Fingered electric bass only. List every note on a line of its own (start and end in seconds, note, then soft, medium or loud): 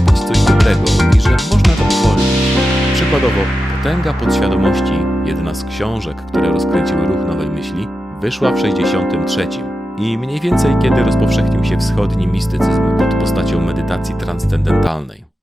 0.00 0.14 F2 medium
0.34 0.43 G1 medium
0.47 0.79 G1 loud
0.86 0.95 G1 medium
0.99 1.08 E2 medium
1.25 1.34 G1 medium
1.51 1.60 G1 loud
1.78 1.86 F1 medium
2.04 2.12 G1 loud
10.51 14.40 A1 medium
14.43 14.87 G1 medium